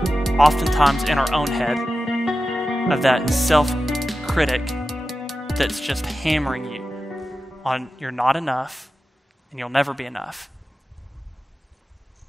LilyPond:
<<
  \new Staff \with { instrumentName = "Grand piano" } { \time 4/4 \key b \minor \tempo 4 = 149 <fis cis' e' ais'>1~ | <fis cis' e' ais'>2. <fis cis' e' ais'>4 | <b, b d' cis''>1~ | <b, b d' cis''>1 |
<g d' fis' b'>1~ | <g d' fis' b'>1 | }
  \new Staff \with { instrumentName = "Clean electric guitar" } { \time 4/4 \key b \minor ais8 ais8 ais8 fis'8 ais8 ais4 ais8 | ais8 ais8 ais8 fis'8 ais8 ais4 ais8 | b8 b8 b8 d'8 b8 b4 b8 | b8 b8 b8 d'8 b8 b4 b8 |
g8 g8 g8 fis'8 g8 g4 g8 | g8 g8 g8 fis'8 g8 g4 g8 | }
  \new Staff \with { instrumentName = "808-style bass" } { \clef bass \time 4/4 \key b \minor fis,,8 fis,,4 fis,,2~ fis,,8 | r1 | b,,2~ b,,8 b,,4~ b,,16 b,16 | b,,16 r4 r16 b,,8 r8 b,,4 b,,8 |
r1 | r1 | }
  \new DrumStaff \with { instrumentName = "Drums" } \drummode { \time 4/4 hh8 hh8 hh8 hh8 <hh sn>8 hh8 hh8 hh8 | r4 r4 r4 r4 | <cymc hh>8 hh8 \tuplet 3/2 { hh16 r16 r16 hh16 hh16 hh16 } <hh sn>8 hh8 hh8 hh8 | hh8 hh8 \tuplet 3/2 { hh16 r16 r16 hh16 hh16 hh16 } <hh sn>8 hh8 <hh sn>8 hh8 |
r4 r4 r4 r4 | r4 r4 r4 r4 | }
>>